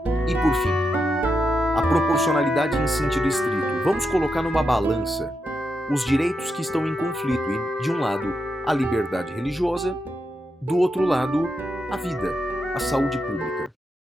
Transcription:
<<
  \new Staff \with { instrumentName = "Oboe" } { \time 9/8 \key a \dorian \tempo 4. = 66 r8 b'8 d''8 fis''8 e''4 d''8. c''16 b'8 | a'4 g'4 gis'4. r4 | c''8. b'16 a'8. g'16 a'8. b'16 c''8. c''16 b'8 | a'8. g'16 a'4 r2 r8 |
d''8. c''16 b'8. e''16 d''8. fis''16 e''8. d''16 c''8 | }
  \new Staff \with { instrumentName = "Clarinet" } { \time 9/8 \key a \dorian fis'2 e'2~ e'8 | fis'2 e'2 r8 | g'1~ g'8~ | g'1 r8 |
fis'1~ fis'8 | }
  \new Staff \with { instrumentName = "Nylon-string guitar" } { \time 9/8 \key a \dorian b8 fis'4 d'8 a'4 c'8 e'4 | c'8 g4 c'8 gis'4 b8 e'4 | c'4 g'8 c'4 g'8 c'4 a'8 | c'4 g'8 c'4 g'8 c'4 a'8 |
d'4 g8 b4 g8 b4 a'8 | }
  \new Staff \with { instrumentName = "Upright bass" } { \clef bass \time 9/8 \key a \dorian a,,4 fis,4 a,,4 e,4. | a,,4 g,4 e,,4 b,,4. | a,,4 e,4 a,,4 e,4. | a,,4 e,4 a,,4 e,4. |
e,,4 b,,4 e,,4 b,,4. | }
>>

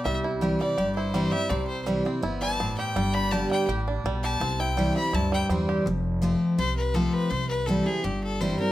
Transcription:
<<
  \new Staff \with { instrumentName = "Fiddle" } { \time 4/4 \key c \major \tempo 4 = 165 e''8 r4 d''4 c''4 e''8 | d''8 c''8 r4. a''4 g''8~ | g''8 b''8 a''8 g''8 r4. a''8~ | a''8 g''4 b''8 a''8 g''8 r4 |
r2 c''8 b'8 a'8 b'8 | c''8 b'8 a'8 aes'8 g'8 a'8 c''8 bes'8 | }
  \new Staff \with { instrumentName = "Five-string banjo" } { \time 4/4 \key c \major g8 e'8 g'8 g8 g'8 e'8 g8 g'8 | c'4 g8 c'8 e'8 g8 c'8 g'8 | g8 d'8 g'8 g8 g'8 d'8 g8 g'8 | c'8 e'8 g8 c'8 e'8 g8 c'8 g'8 |
r1 | r1 | }
  \new Staff \with { instrumentName = "Steel-string acoustic guitar" } { \time 4/4 \key c \major << { r4 <e g c' e'>8 <c' e'>8 r4 <e g c' e'>8 <c' e'>8 | r4 <e g c' e'>8 <c' e'>8 r2 | r4 <d g b g'>4 r2 | r4 <e g c' e'>8 <c' e'>8 r4 <e g c' e'>4 |
r4 <f a c' f'>4 r4 <f a c' f'>4 | r4 <e g c' e'>8 <c' e'>8 r4 <e g c' e'>8 <c' e'>8 | } \\ { c2 g,2 | c2 b4 a,4 | g,2 a,4 b,4 | c2 g,2 |
f,2 c2 | c2 g,2 | } >> }
  \new Staff \with { instrumentName = "Upright bass" } { \clef bass \time 4/4 \key c \major c,2 g,,2 | c,2 g,,2 | g,,2 a,,4 b,,4 | c,2 d,4 e,4 |
f,,2 c,2 | c,2 g,,2 | }
>>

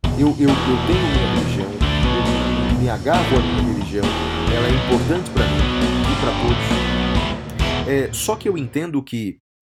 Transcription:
<<
  \new Staff \with { instrumentName = "Overdriven electric guitar" } { \clef bass \time 4/4 \key b \dorian \tempo 4 = 135 <e, b,>8 r8 <e, b, e>4 <a, e a>8 <b, fis b>8 <e, b,>8 r8 | <d a d'>8 <b, fis b>4. <e, b,>8 r8 <a, e a>8 <e, b, e>8 | <e, b,>8 r8 <e, b, e>4 <a, e a>8 <b, fis b>8 <e, b,>8 r8 | <d a d'>8 <b, fis b>4 <g, d g>4 <a, e a>8 <b, fis b>4 |
<e, b, e gis b e'>8 r8 <e, b, e gis b e'>8 r2 r8 | }
  \new Staff \with { instrumentName = "Picked electric bass" } { \clef bass \time 4/4 \key b \dorian e,,8 r8 e,,4 a,,8 b,,8 e,,8 r8 | d,8 b,,4. e,,8 r8 a,,8 e,,8 | e,,8 r8 e,,4 a,,8 b,,8 e,,8 r8 | d,8 b,,4 g,,4 a,,8 b,,4 |
e,,8 r8 e,,8 r2 r8 | }
  \new DrumStaff \with { instrumentName = "Drums" } \drummode { \time 4/4 <hho bd>4 <hho sn>4 <hho bd>8 bd8 <hho sn>4 | <hho bd>8 bd8 <hho sn>4 <hho bd>4 <hho sn>8 bd8 | <hho bd>4 <hho sn>4 <hho bd>8 bd8 <hho sn>4 | <hho bd>8 bd8 <hho sn>8 <cymc bd>8 r8 bd8 <hho sn>4 |
<bd sn>4 <cymc bd>4 r4 r4 | }
>>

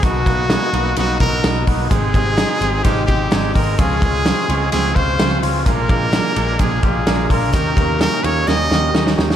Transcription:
<<
  \new Staff \with { instrumentName = "Trumpet" } { \time 4/4 \key ees \mixolydian \tempo 4 = 128 fis'2 fis'8 ais'4 r8 | aes'2 g'8 g'4 bes'8 | aes'2 aes'8 c''4 r8 | bes'2 aes'8 aes'4 bes'8 |
bes'4 bes'8 des''8 ees''4. r8 | }
  \new Staff \with { instrumentName = "Transistor combo organ" } { \time 4/4 \key ees \mixolydian <ais b dis' fis'>8 <ais b dis' fis'>8 <ais b dis' aes'>8 <ais b dis' fis'>8 <ais b dis' fis'>8 <ais b dis' fis'>8 <ais b dis' fis'>8 <ais b dis' fis'>8 | <aes c' ees' g'>8 <aes c' ees' g'>8 <aes c' ees' bes'>8 <aes c' ees' g'>8 <aes c' ees' f'>8 <aes c' ees' g'>8 <aes c' ees' aes'>8 <aes c' ees' bes'>8 | <c' des' f' aes'>8 <c' des' f' aes'>8 <c' des' f' aes'>8 <c' des' f' aes'>8 <c' des' f' aes'>8 <c' des' f' aes'>8 <c' des' f' aes'>8 <c' des' f' aes'>8 | <bes d' f' aes'>8 <bes d' f' aes'>8 <bes d' f' aes'>8 <bes d' f' aes'>8 <bes d' f' aes'>8 <bes d' f' g'>8 <bes d' f' bes'>8 <bes d' f' aes'>8 |
<bes des' ees' g'>8 <bes des' ees' bes'>8 <bes des' ees' g'>8 <bes des' ees' f'>8 <bes des' ees' g'>8 <bes des' ees' f'>8 <bes des' ees' g'>8 <bes des' ees' g'>8 | }
  \new Staff \with { instrumentName = "Clean electric guitar" } { \time 4/4 \key ees \mixolydian <b, fis'>8 ais8 des'16 dis'16 ais8 dis'8 fis'8 dis'8 fis'8 | aes8 c'8 ees'8 c'8 ees'8 g'8 ees'8 g'8 | <des f'>8 aes8 c'8 aes8 c'8 f'8 c'8 f'8 | <bes, f'>8 aes8 d'8 aes8 c'16 d'16 f'8 d'8 f'8 |
<ees g'>8 bes8 des'8 bes8 des'8 g'8 des'8 g'8 | }
  \new Staff \with { instrumentName = "Steel-string acoustic guitar" } { \time 4/4 \key ees \mixolydian r1 | <aes c' ees' g'>8 <c' ees' g'>8 <aes c' ees' g'>8 <c' ees' g'>8 <aes c' ees' g'>8 <c' ees' g'>8 <aes c' ees' g'>8 <c' ees' g'>8 | <des f aes c' f'>8 <aes c' f'>8 <f aes c' f'>8 <aes c' f'>8 <des f aes c' f'>8 <aes c' f'>8 <f aes c' f'>8 <aes c' f'>8 | <bes, f aes d' f'>8 <aes d' f'>8 <f aes d' f'>8 <aes d' f'>8 <bes, f aes d' f'>8 <aes d' f'>8 <f aes d' f'>8 <aes d' f'>8 |
<ees bes des' g'>8 <bes des' g'>8 <ees bes des' g'>8 <bes des' g'>8 <ees bes des' g'>8 <bes des' g'>8 <ees bes des' g'>8 <bes des' g'>8 | }
  \new Staff \with { instrumentName = "Picked electric bass" } { \clef bass \time 4/4 \key ees \mixolydian b,,8 b,,8. r16 b,,8 b,,8 b,,8 b,,8 b,,8 | aes,,8 aes,,8. r16 aes,,8 aes,,8 aes,,8 aes,,8 aes,,8 | des,8 des,8. r16 des,8 des,8 des,8 des,8 des,8 | bes,,8 bes,,8. r16 bes,,8 bes,,8 bes,,8 bes,,8 bes,,8 |
ees,8 ees,8. r16 ees,8 ees,8 ees,8 ees,8 ees,8 | }
  \new DrumStaff \with { instrumentName = "Drums" } \drummode { \time 4/4 <hhp bd cymr>8 <bd cymr>8 <cymr sn>8 cymr8 <cymr sn>8 <bd cymr>8 <cymr sn>8 <hho bd cymr>8 | <hhp bd cymr>8 <bd cymr>8 <cymr sn>8 cymr8 <bd cymr sn>8 <bd cymr>8 <cymr sn>8 <hho bd cymr>8 | <hhp bd cymr>8 <bd cymr>8 <cymr sn>8 cymr8 <cymr sn>8 <bd cymr>8 <cymr sn>8 <hho cymr>8 | <hhp bd cymr>8 <bd cymr>8 <cymr sn>8 cymr8 <bd cymr sn>8 <bd cymr>8 <cymr sn>8 <hho bd cymr>8 |
<hhp bd cymr>8 <bd cymr>8 <cymr sn>8 cymr8 sn8 sn8 sn16 sn16 sn16 sn16 | }
>>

